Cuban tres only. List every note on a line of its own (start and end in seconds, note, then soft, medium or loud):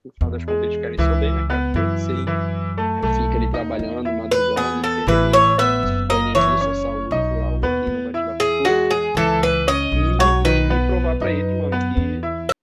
4.31 4.57 B4 medium
4.57 4.83 G#4 medium
4.84 5.08 A4 medium
5.08 5.33 B4 medium
5.33 5.59 C#5 loud
5.59 6.09 E5 medium
6.10 6.34 D#5 medium
6.35 7.84 C#5 medium
8.40 8.66 G#4 medium
8.65 8.91 F#4 medium
8.91 9.16 G#4 medium
9.17 9.43 A4 medium
9.43 9.69 B4 medium
9.68 10.20 D#5 medium
10.20 10.43 C#5 loud
10.45 11.94 B4 medium
12.49 12.52 E5 medium